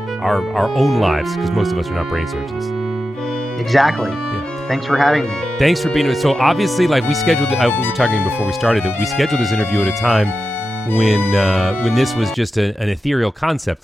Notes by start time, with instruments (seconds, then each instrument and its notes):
Already playing: cello A2
0.07 viola B4
0.23 viola A4
0.57 cello C3, viola G#4
0.89 cello D#3
1.05 viola F#4
1.20 cello F3, viola F4
1.37 viola G#4
1.53 viola F#4
1.84 cello C#3, viola F4
2.33 viola G#4
2.49 cello A2, viola F#4
3.15 cello B2, viola D4, violin B4
3.50 viola F#4
3.65 viola E4, violin C#5
3.80 cello A2, viola D4, violin D5
3.97 violin E5
4.12 cello B2, violin D5
4.44 cello C#3, viola F4, violin C#5
4.79 cello B2, viola G#4
4.93 violin B4
5.09 cello A#2, violin A#4, viola A#4
5.26 violin C#5
5.42 violin B4
5.73 cello D3, viola F#4, violin A#4
6.06 cello C#3
6.23 violin C#5
6.38 cello B2, viola D4, violin B4
7.02 cello A2, violin A4 F#5
7.34 cello G#2, violin C#5
7.50 violin B4 G#5
7.66 cello F#2, violin A4 A5
7.83 violin B5
7.99 cello C#3, violin A5
8.31 cello C3, violin C5 G#5
8.62 cello G#2, violin D#5
8.80 violin F#5
8.95 cello C#3, violin F5
9.11 violin G#5
9.28 violin F#5
9.60 cello A2, violin C#5 F5
9.93 cello G#2
10.09 violin G#5
10.25 cello F#2, violin A4 F#5
10.59 cello A2
10.91 cello B2, viola D4, violin B4 B5
11.24 cello G#2
11.41 violin C#5
11.56 cello A2, viola F#4, violin D5 F#5
11.73 violin E5
11.89 cello B2, viola D4, violin D5
12.22 cello C#3, viola E4, violin C#5 A5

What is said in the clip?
our our own lives because most of us are not brain surgeons. Exactly. Yeah. Thanks for having me. Thanks for being. With so obviously, like we scheduled, uh, we were talking before we started that we scheduled this interview at a time when uh, when this was just a, an ethereal concept.